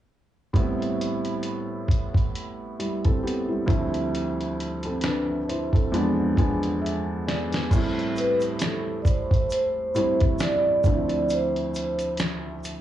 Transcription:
0.53 felt piano A2 G3 B3 C4 E4, kick, closed hi-hat
0.82 closed hi-hat
1.01 closed hi-hat
1.25 closed hi-hat
1.43 closed hi-hat
1.88 kick, closed hi-hat
2.14 kick, closed hi-hat
2.35 closed hi-hat
2.79 felt piano G3 E4, closed hi-hat
3.04 felt piano C4 A4, kick, closed hi-hat
3.23 felt piano B3 G4
3.27 closed hi-hat
3.48 felt piano G3 E4
3.66 felt piano D2 F3 A3 C4 E4, kick, closed hi-hat
3.94 closed hi-hat
4.15 closed hi-hat
4.41 closed hi-hat
4.60 closed hi-hat
4.83 felt piano C4 A4, closed hi-hat
5.01 felt piano B4, finger snap, snare, closed hi-hat
5.05 felt piano D4
5.49 felt piano E4 C5, closed hi-hat
5.73 felt piano C4 A4, kick, closed hi-hat
5.92 felt piano E2 F3 G#3 B3 D4, closed hi-hat
6.37 felt piano E2 F3 G#3 B3 D4 G#5, kick, closed hi-hat
6.63 closed hi-hat
6.81 felt piano E5
6.86 closed hi-hat
7.27 felt piano D5, snare, closed hi-hat
7.52 snare, closed hi-hat
7.71 felt piano A2 G3 A3 C4 E4, vibraphone G4, kick, closed hi-hat, crash, shaker
7.99 closed hi-hat
8.16 vibraphone B4, closed hi-hat, shaker
8.40 closed hi-hat, shaker
8.59 finger snap, snare, closed hi-hat, shaker
8.64 vibraphone A4
9.02 vibraphone D5, kick, shaker
9.07 vibraphone C5, closed hi-hat
9.31 kick, closed hi-hat
9.50 vibraphone C5, closed hi-hat, shaker
9.95 felt piano A2 G3 A3 C4 E4, closed hi-hat, shaker
9.99 vibraphone C5
10.20 kick, closed hi-hat
10.39 finger snap, snare, closed hi-hat, shaker
10.43 vibraphone D5
10.84 felt piano D2 F3 A3 C4 D4, kick, closed hi-hat, shaker
10.93 felt piano E4
11.09 closed hi-hat
11.29 vibraphone C5, closed hi-hat, shaker
11.56 closed hi-hat
11.74 closed hi-hat, shaker
11.99 closed hi-hat, shaker
12.17 finger snap, snare, closed hi-hat, shaker
12.64 closed hi-hat, shaker

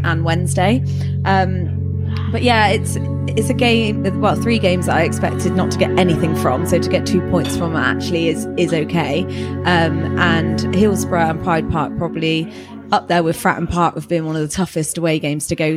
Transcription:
Already playing: synth drone F#2 C#3
0.55 ambient pad A3
1.63 ambient pad C#4
3.30 ambient pad F#4
8.15 synth drone F#2 C#3, ambient pad A3
8.30 ambient pad C#4
8.46 ambient pad F#4

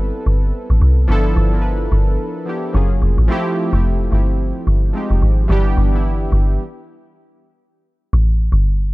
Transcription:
Already playing: log drum bass G1, synth keys G3 B3 C4 E4 A4 B4
0.26 log drum bass G1
0.70 log drum bass A1
0.81 log drum bass C2
1.08 log drum bass G1, synth keys F3 B3 D4 E4 A4
1.37 log drum bass G1
1.51 synth keys F3 B3 D4 E4 A#4
1.62 synth keys B4
1.92 log drum bass G1
2.45 synth keys F3 B3 D4 E4 G4
2.73 log drum bass F#1, synth keys F#3 A#3 C#4 F4 G#4
3.02 log drum bass F1
3.18 log drum bass A1
3.28 synth keys F3 A3 C4 E4
3.32 synth keys G4
3.71 log drum bass F1, synth keys F3 A3 C4 E4 G4
4.11 log drum bass G1, synth keys F3 A3 C4 E4
4.15 synth keys G4
4.67 log drum bass G1
4.93 synth keys F3 G#3 C4 D#4 G4
5.11 log drum bass F1
5.22 log drum bass G#1
5.48 log drum bass G1, synth keys E3 G3 B3 D4
5.52 synth keys G4
5.77 log drum bass G1
5.92 synth keys E3 G3 B3 D4
5.96 synth keys E4
6.32 log drum bass G1
8.13 log drum bass A1
8.52 log drum bass G1

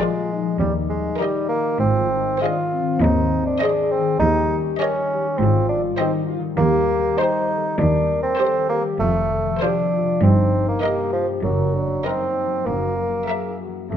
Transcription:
Already playing: harp A#2 G#3 A#3
0.00 harp F3, bassoon G#3, viola section F4, french horn section F4, violin section G#4 D5
0.20 harp A#3
0.32 french horn section D#4
0.41 harp F3
0.59 double bass section D#2, cello section D#2, harp D#3, bassoon G3
0.80 harp G3
0.90 bassoon G#3
1.01 harp A#3
1.18 bassoon G3, harp G3, viola section G4, violin section A#4 D#5
1.23 french horn section D#4
1.40 harp D#4
1.49 bassoon A#3
1.59 harp G3
1.78 double bass section G#1, harp G#2, cello section G#2, bassoon C4, french horn section F4
1.99 harp D#3
2.10 french horn section D#4
2.20 harp G#3
2.40 harp D#3, french horn section D4, bassoon F4, viola section G#4, violin section C5 D#5
2.61 harp C4
2.73 french horn section C4
2.81 harp D#3
3.01 double bass section D#2, cello section D#2, harp G#2, bassoon D#4
3.20 harp G#3
3.40 harp D#3
3.46 bassoon D4
3.60 harp G#3, french horn section G#4, viola section G#4, violin section C5 D#5
3.80 harp C4
3.92 bassoon C4
4.00 harp D#3
4.19 cello section D#2, double bass section D#2, harp D#3, bassoon D#4, french horn section G4
4.38 harp G3
4.58 harp C#4
4.78 harp G3, bassoon C#4, viola section G4, french horn section A#4, violin section C#5 D#5
4.98 harp D#4
5.11 french horn section G4
5.18 harp G3
5.38 double bass section G#1, harp G#2, cello section G#2, bassoon C4, french horn section F4
5.59 harp D#3
5.69 bassoon D4
5.79 harp G3
5.97 harp D#3, bassoon C4, french horn section D#4, viola section G4, violin section C5 D#5
6.19 harp C4
6.27 french horn section F4
6.39 harp D#3
6.57 double bass section D#2, cello section D#2, harp D#3, bassoon A#3, french horn section G4
6.79 harp G3
6.98 harp C4
7.18 harp G3, bassoon D#4, viola section G4, french horn section C5, violin section C5
7.40 harp G4
7.50 french horn section A4
7.60 harp G3
7.78 double bass section D#2, cello section D#2, harp D#3, bassoon D4, french horn section A#4
8.00 harp C4
8.20 harp G3, bassoon C4
8.38 harp C4, viola section G4, french horn section A4, violin section C5
8.60 harp G4
8.69 bassoon A#3, french horn section G4
8.80 harp G3
8.99 double bass section F1, cello section F2, harp F2, bassoon A3, french horn section F4
9.21 harp C3
9.31 french horn section A4
9.42 harp F3
9.61 harp C3, bassoon D4, viola section F4, french horn section G4, violin section C5
9.84 harp C4
9.93 french horn section F4
10.03 harp C3
10.22 double bass section G1, harp G2, cello section G2, bassoon C4, french horn section D#4
10.44 harp G3
10.63 harp A#3
10.69 bassoon A#3
10.82 harp G3, french horn section G4, violin section A#4 D#5, viola section A#4
11.03 harp D#4
11.13 bassoon F3
11.24 harp G3
11.43 double bass section F#1, harp F#2, cello section F#2, bassoon F#3, french horn section A#4
11.65 harp F#3
11.75 french horn section D4
11.86 harp A#3
12.05 harp F#3, bassoon C4, french horn section D#4, violin section A#4 D#5, viola section A#4
12.27 harp D#4
12.46 harp F#3
12.66 double bass section F#1, harp F#2, cello section F#2, bassoon A#3, french horn section F#4
12.86 harp F#3
12.98 french horn section A#4
13.06 harp A#3
13.26 harp F#3, french horn section G#4, viola section A#4, violin section A#4 E5
13.47 harp E4
13.61 french horn section F#4
13.68 harp F#3
13.89 double bass section F1, harp F2, cello section F2, bassoon A3, french horn section A4

